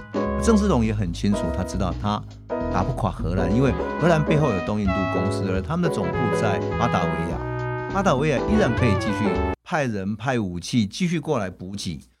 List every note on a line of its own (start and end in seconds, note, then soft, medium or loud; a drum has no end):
0.00 0.24 G#2 medium
0.14 0.69 G#3 medium
0.14 0.53 G#3 medium
0.14 0.54 C#4 soft
0.14 0.54 F#4 medium
0.14 0.54 B4 medium
0.14 0.70 C#5 medium
0.14 snare medium
0.14 ride medium
0.26 0.82 C#2 medium
0.44 kick soft
0.55 closed hi-hat soft
0.73 open hi-hat soft
0.84 1.40 G#1 medium
0.84 open hi-hat soft
1.14 closed hi-hat soft
1.32 1.71 B3 medium
1.32 1.71 E4 medium
1.32 1.71 A#4 medium
1.32 1.71 D#5 medium
1.32 snare soft
1.32 open hi-hat soft
1.43 1.71 C#2 medium
1.43 open hi-hat soft
1.72 2.00 B1 medium
1.72 closed hi-hat soft
1.90 snare soft
1.90 open hi-hat soft
2.02 2.58 G#1 medium
2.02 open hi-hat soft
2.31 closed hi-hat soft
2.49 2.88 B3 medium
2.49 2.88 E4 medium
2.49 2.89 A#4 medium
2.49 2.89 D#5 medium
2.49 open hi-hat soft
2.60 3.17 E1 medium
2.60 open hi-hat soft
2.70 snare soft
2.80 snare soft
2.89 closed hi-hat soft
3.08 open hi-hat soft
3.19 3.47 G#1 medium
3.19 high tom soft
3.38 3.76 G#3 medium
3.38 3.77 C#4 medium
3.38 3.77 F#4 medium
3.38 3.77 B4 medium
3.38 high tom medium
3.49 3.77 C2 medium
3.49 snare soft
3.68 3.80 E3 medium
3.68 3.83 G#4 medium
3.68 kick medium
3.68 crash medium
3.78 4.34 C#2 medium
3.78 3.95 G#3 medium
3.78 4.26 G#3 medium
3.78 3.95 C#4 soft
3.78 3.95 F#4 soft
3.78 3.96 B4 medium
3.78 4.28 B4 medium
3.88 snare soft
3.99 snare soft
4.08 closed hi-hat soft
4.26 4.40 G#3 medium
4.26 4.36 A#3 medium
4.26 4.36 D#4 medium
4.26 4.37 G#4 medium
4.26 4.42 B4 medium
4.26 4.37 C#5 medium
4.26 open hi-hat soft
4.37 4.64 E2 medium
4.37 4.67 B3 medium
4.37 4.68 D#5 medium
4.37 open hi-hat soft
4.47 snare soft
4.57 snare soft
4.67 4.94 G#2 medium
4.67 closed hi-hat soft
4.85 5.41 C#4 medium
4.85 5.41 E5 medium
4.85 kick medium
4.85 ride medium
4.96 5.52 G#2 medium
5.14 5.52 G#3 medium
5.14 5.53 C#4 medium
5.14 5.53 F#4 medium
5.14 5.53 B4 medium
5.25 closed hi-hat soft
5.43 open hi-hat soft
5.55 6.11 E2 medium
5.55 open hi-hat soft
5.83 6.28 G#3 medium
5.83 6.28 C#4 medium
5.83 6.29 F#4 medium
5.83 6.29 B4 medium
5.83 closed hi-hat soft
6.02 6.13 C#3 medium
6.02 6.13 E4 medium
6.02 open hi-hat soft
6.13 6.69 G#2 medium
6.13 6.58 E3 medium
6.13 6.57 G#4 loud
6.13 open hi-hat soft
6.31 6.70 G#3 medium
6.31 6.70 C#4 medium
6.31 6.70 F#4 medium
6.31 6.70 B4 medium
6.42 closed hi-hat soft
6.60 snare soft
6.60 open hi-hat soft
6.71 7.28 E2 medium
6.71 7.26 E3 medium
6.71 7.26 G#4 medium
6.71 open hi-hat soft
7.01 7.30 F#3 medium
7.01 7.31 B3 medium
7.01 7.31 E4 medium
7.01 7.31 A#4 medium
7.01 closed hi-hat soft
7.19 open hi-hat soft
7.29 7.75 B1 medium
7.29 8.32 B2 medium
7.29 8.33 D#4 medium
7.29 open hi-hat soft
7.59 closed hi-hat soft
7.78 muted upright bass stroke soft
7.78 open hi-hat soft
7.89 8.45 F#1 medium
7.89 snare soft
8.07 high tom soft
8.18 high tom medium
8.36 8.75 E3 medium
8.36 8.75 A3 medium
8.36 8.75 D4 medium
8.36 8.75 G4 medium
8.36 8.76 B4 medium
8.36 snare medium
8.47 8.76 B1 medium
8.47 8.69 D2 medium
8.47 8.70 F#4 medium
8.47 kick medium
8.47 crash medium
8.67 8.80 G2 medium
8.67 8.81 B4 medium
8.76 9.05 F#2 medium
8.76 8.99 B2 medium
8.76 9.00 D5 medium
8.76 hi-hat pedal medium
8.76 ride medium
8.95 9.10 A2 medium
8.95 9.11 C#5 medium
8.95 ride soft
9.06 9.35 E2 medium
9.06 9.28 G2 medium
9.06 9.29 B4 medium
9.06 ride medium
9.24 9.54 F#2 medium
9.24 9.54 G3 medium
9.24 9.54 C#4 medium
9.24 9.54 F#4 medium
9.24 9.54 A4 medium
9.24 9.54 A4 loud
9.35 9.54 D2 medium
9.35 hi-hat pedal medium
9.35 ride medium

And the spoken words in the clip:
那郑芝龙也很清楚，他知道他打不垮荷兰，因为荷兰背后有东印度公司，而他们的总部在巴达维亚。巴达维亚依然可以继续派人派武器继续过来补给。